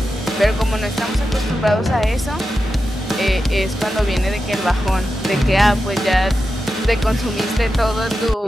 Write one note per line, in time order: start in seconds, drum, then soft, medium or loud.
0.26 snare loud
0.26 open hi-hat medium
0.44 kick medium
0.61 kick loud
0.61 open hi-hat medium
0.97 snare loud
0.97 open hi-hat medium
1.14 kick medium
1.32 kick loud
1.32 snare medium
1.50 high tom medium
1.67 mid tom medium
1.86 floor tom medium
2.03 kick loud
2.03 open hi-hat soft
2.39 snare loud
2.39 open hi-hat medium
2.56 kick medium
2.74 kick loud
2.74 open hi-hat soft
3.09 snare loud
3.09 open hi-hat medium
3.28 kick medium
3.45 kick loud
3.45 open hi-hat medium
3.81 snare loud
3.81 open hi-hat medium
3.99 kick medium
4.17 kick loud
4.17 open hi-hat soft
4.52 snare loud
4.52 open hi-hat medium
4.70 kick medium
4.88 kick loud
4.88 open hi-hat medium
5.24 snare loud
5.24 open hi-hat medium
5.42 kick medium
5.60 kick loud
5.60 open hi-hat soft
5.96 snare loud
5.96 open hi-hat soft
6.13 kick medium
6.30 kick loud
6.30 open hi-hat medium
6.67 snare loud
6.67 open hi-hat medium
6.85 kick medium
7.02 kick loud
7.02 open hi-hat medium
7.38 snare loud
7.38 open hi-hat medium
7.57 kick medium
7.75 kick loud
7.75 open hi-hat medium
8.10 snare loud
8.10 open hi-hat medium
8.28 kick medium